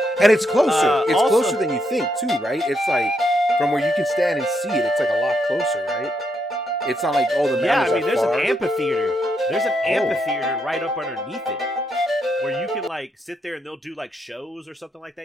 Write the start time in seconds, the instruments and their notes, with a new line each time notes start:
Already playing: pan flute C5
0.02 charango A4 C5 F5
0.16 charango A4 C5 F5, pan flute C5
0.31 pan flute A4, charango C5 F5
0.47 charango A4 C5 F5
0.63 charango C5 F5
0.78 charango A4 C5 F5
0.95 charango C5 F5
1.07 charango A4 C5 F5
1.24 charango A4 C5 F5
1.39 charango A4 C5 F5
1.55 charango C5 F5
1.68 charango A4 C5 F5
1.84 charango C5 F5
1.99 charango A4 C5 F5
2.14 charango C5 F5
2.29 charango A4 D5 F5, pan flute F5
2.45 charango A4 D5 F5
2.58 charango A4 D5 F5, pan flute F5
2.73 charango D5 F5, pan flute G5
2.88 charango A4 D5 F5
3.03 charango D5 F5
3.18 charango A4 D5 F5, pan flute F5
3.34 charango D5 F5
3.49 charango A4 D5 F5
3.63 charango A4 D5 F5
3.78 charango A4 D5 F5, pan flute D5
3.93 charango D5 F5
4.09 charango A4 D5 F5
4.25 charango D5 F5
4.39 charango A4 D5 F5, pan flute C5
4.54 charango D5 F5
4.69 charango A4 D5 F5, pan flute D5
4.84 charango A4 D5 F5
4.98 charango A4 D5 F5
5.13 charango D5 F5
5.28 charango A4 D5 F5
5.44 charango D5 F5
5.60 charango A4 D5 F5
5.74 charango D5 F5
5.88 charango A4 D5 F5
6.04 charango A4 D5 F5
6.20 charango A4 D5 F5
6.34 charango D5 F5
6.50 charango A4 D5 F5
6.66 charango D5 F5
6.80 charango A4 D5 F5
6.98 charango D5 F5
7.13 charango A4 C5 F5, pan flute F5
7.28 charango C5 F5, pan flute D5
7.43 charango A4 C5 F5, pan flute C5
7.58 charango C5 F5
7.71 charango A4 C5 F5
7.86 pan flute A4, charango A4 C5 F5
8.01 pan flute A4, charango A4 C5 F5
8.17 charango C5 F5
8.32 charango A4 C5 F5
8.46 pan flute G4, charango C5 F5
8.61 charango A4 C5 F5, pan flute A4
8.76 charango C5 F5
8.92 charango A4 C5 F5
9.07 charango A4 C5 F5
9.22 charango A4 C5 F5
9.38 pan flute C5, charango C5 F5
9.52 charango E4 G4 C5 E5 G5, pan flute E5
9.68 charango E4 C5 G5
9.84 charango E4 C5 E5 G5
9.99 charango E4 C5 G5
10.14 charango E4 C5 E5 G5
10.28 charango E4 G4 C5 E5 G5
10.42 charango E4 G4 C5 E5 G5
10.58 charango E4 C5 G5
10.73 charango E4 G4 C5 E5 G5
10.87 charango E4 C5 G5
11.02 charango E4 C5 E5 G5
11.16 charango E4 C5 G5
11.32 charango E4 C5 E5 G5
11.46 charango E4 G4 C5 E5 G5
11.59 charango E4 G4 C5 E5 G5
11.76 charango E4 C5 G5
11.89 charango A4 D5 F5, pan flute G5
11.93 pan flute F5
12.07 pan flute D5, charango D5 F5
12.22 charango A4 D5 F5, pan flute C5
12.37 charango D5 F5
12.52 charango A4 D5 F5
12.68 pan flute A4, charango A4 D5 F5
12.82 pan flute A4, charango A4 D5 F5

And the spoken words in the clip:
And it's closer. Uh, it's also- closer than you think, too, right? It's like from where you can stand and see it. It's like a lot closer, right? It's not like oh the yeah, I mean, there's far. an amphitheater. There's an Oh. amphitheater right up underneath it, where you can like sit there and they'll do like shows or something like that.